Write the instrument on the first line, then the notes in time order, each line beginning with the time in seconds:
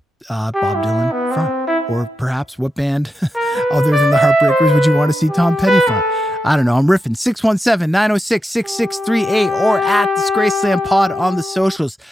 trumpet
0.54 G4
0.75 E4
1.12 B3
1.31 C4
1.68 E4
3.35 A#4
3.55 B4
3.92 D5
4.12 E5
4.49 C5
4.69 B4
5.06 D4
5.28 G4
5.66 B4
5.87 A4
8.65 G4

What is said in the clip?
uh, Bob Dylan front? Or perhaps what band other than the Heartbreakers would you want to see Tom Petty front? I don't know. I'm riffing 617 906 6638 or at Disgraceland Pod on the socials.